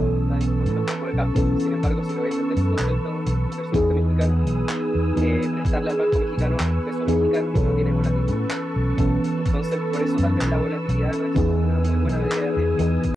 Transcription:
0.00 0.67 B1 medium
0.00 1.30 E3 medium
0.00 1.31 B3 medium
0.00 1.31 C#4 medium
0.00 1.32 A4 medium
0.00 13.15 B4 medium
0.00 3.71 A5 medium
0.00 3.71 C#6 medium
0.00 3.71 E6 medium
0.41 closed hi-hat medium
0.66 0.81 A2 loud
0.66 closed hi-hat medium
0.88 clap loud
0.88 closed hi-hat medium
1.13 1.29 B1 medium
1.34 1.53 B1 medium
1.34 3.68 E3 medium
1.34 3.69 B3 medium
1.34 3.69 C#4 medium
1.34 3.70 A4 medium
1.34 kick loud
1.34 closed hi-hat medium
1.60 closed hi-hat medium
1.83 kick loud
1.83 closed hi-hat medium
2.09 closed hi-hat medium
2.31 closed hi-hat medium
2.57 2.72 F#2 medium
2.57 closed hi-hat medium
2.78 2.96 B1 medium
2.78 clap loud
2.78 closed hi-hat medium
3.26 3.44 B1 medium
3.26 closed hi-hat medium
3.52 closed hi-hat medium
3.72 4.47 E2 medium
3.72 5.11 E3 medium
3.72 5.11 B3 medium
3.72 5.12 D#4 medium
3.72 5.12 G#4 loud
3.72 7.51 G#5 medium
3.72 5.63 D#6 medium
3.72 7.51 E6 medium
3.72 kick loud
3.72 closed hi-hat medium
4.21 closed hi-hat loud
4.47 4.62 B1 loud
4.47 closed hi-hat medium
4.69 clap loud
4.69 closed hi-hat medium
4.95 5.10 E2 medium
5.15 5.34 E2 loud
5.15 7.01 E3 medium
5.15 7.02 B3 medium
5.15 7.02 D#4 medium
5.15 7.03 G#4 medium
5.15 closed hi-hat medium
5.42 closed hi-hat medium
5.65 11.32 C#6 medium
5.65 kick loud
5.65 closed hi-hat medium
5.89 closed hi-hat soft
6.12 kick loud
6.12 closed hi-hat medium
6.37 6.53 B1 medium
6.37 closed hi-hat medium
6.60 6.77 E2 medium
6.60 clap loud
6.60 closed hi-hat medium
7.07 7.25 E2 medium
7.07 7.37 E3 medium
7.07 7.37 B3 medium
7.07 7.38 D#4 medium
7.07 7.38 G#4 medium
7.07 closed hi-hat medium
7.34 closed hi-hat medium
7.54 8.30 B1 medium
7.54 8.92 E3 medium
7.54 8.92 B3 medium
7.54 8.93 C#4 medium
7.54 8.94 A4 medium
7.54 11.33 A5 medium
7.54 13.15 E6 medium
7.54 kick loud
7.54 closed hi-hat medium
8.04 closed hi-hat medium
8.28 8.44 A2 loud
8.28 closed hi-hat medium
8.51 clap loud
8.51 closed hi-hat medium
8.76 8.91 B1 medium
8.97 9.15 B1 loud
8.97 11.30 E3 medium
8.97 11.31 B3 medium
8.97 11.31 C#4 medium
8.97 11.32 A4 medium
8.97 kick loud
8.97 closed hi-hat medium
9.24 closed hi-hat medium
9.46 kick loud
9.46 closed hi-hat medium
9.71 closed hi-hat medium
9.93 closed hi-hat medium
10.18 10.34 F#2 medium
10.18 closed hi-hat medium
10.41 10.58 B1 medium
10.41 clap loud
10.41 closed hi-hat medium
10.89 11.06 B1 medium
10.89 closed hi-hat medium
11.13 closed hi-hat medium
11.34 12.09 E2 medium
11.34 12.73 E3 medium
11.34 12.73 B3 medium
11.34 12.74 D#4 medium
11.34 12.74 G#4 loud
11.34 13.15 G#5 medium
11.34 13.15 D#6 medium
11.34 kick loud
11.34 closed hi-hat medium
11.84 closed hi-hat medium
12.09 12.24 B1 loud
12.09 closed hi-hat medium
12.32 clap loud
12.32 closed hi-hat medium
12.57 12.72 E2 medium
12.78 12.96 E2 loud
12.78 13.15 E3 medium
12.78 13.15 B3 medium
12.78 13.15 D#4 medium
12.78 13.15 G#4 medium
12.78 closed hi-hat medium
13.03 kick medium
13.03 closed hi-hat medium

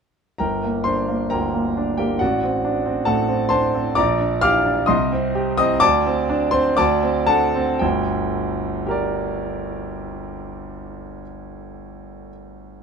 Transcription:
0.38 1.28 G1 medium
0.38 0.82 A#4 soft
0.38 0.82 G5 medium
0.38 0.84 A#5 medium
0.64 0.99 A#3 soft
0.84 1.22 D4 soft
0.84 1.27 C5 medium
0.84 1.30 C6 medium
1.08 1.44 A#3 soft
1.30 1.67 D2 soft
1.30 1.95 A#4 soft
1.30 1.94 G5 soft
1.30 1.98 A#5 medium
1.54 1.90 A#3 soft
1.77 2.12 D4 soft
1.97 2.21 A#3 soft
1.97 2.19 G4 medium
1.97 2.20 G5 medium
2.19 3.05 A1 medium
2.19 3.03 F#4 medium
2.19 3.03 D5 medium
2.19 3.05 F#5 medium
2.44 2.77 C4 soft
2.64 2.99 D4 medium
2.86 3.20 C4 soft
3.05 3.42 A2 soft
3.05 3.48 A4 medium
3.05 3.48 F#5 medium
3.05 3.48 A5 medium
3.28 3.65 C4 soft
3.49 3.87 D4 medium
3.49 3.93 C5 medium
3.49 3.93 A5 medium
3.49 3.95 C6 medium
3.75 3.97 C4 medium
3.95 4.86 A#1 medium
3.95 4.39 D5 medium
3.95 4.39 A#5 medium
3.95 4.41 D6 medium
4.20 4.56 D4 medium
4.41 4.80 G4 medium
4.41 4.85 F5 medium
4.41 4.85 D6 medium
4.41 4.88 F6 loud
4.65 4.88 D4 medium
4.86 5.78 C2 medium
4.86 5.53 D#5 medium
4.86 5.53 C6 medium
4.86 5.56 D#6 medium
5.12 5.49 C4 medium
5.35 5.72 G4 medium
5.58 5.82 C4 medium
5.58 5.80 D#5 medium
5.58 5.81 D#6 loud
5.80 6.74 D2 medium
5.80 6.48 D5 medium
5.80 6.48 A5 medium
5.80 6.51 D6 loud
6.06 6.43 C4 medium
6.29 6.67 D4 medium
6.51 6.77 C4 medium
6.51 6.75 C5 medium
6.51 6.76 C6 medium
6.77 7.80 D2 medium
6.77 7.25 D5 medium
6.77 7.25 A5 medium
6.77 7.28 D6 loud
7.03 7.45 C4 medium
7.27 7.71 D4 medium
7.27 7.78 A4 medium
7.27 7.78 F#5 medium
7.27 7.81 A5 loud
7.55 7.82 C4 medium
7.79 11.22 G1 medium
7.79 11.22 D2 medium
7.79 11.20 G5 medium
8.86 12.27 G4 medium
8.86 12.29 A#4 medium
8.91 12.31 D5 medium

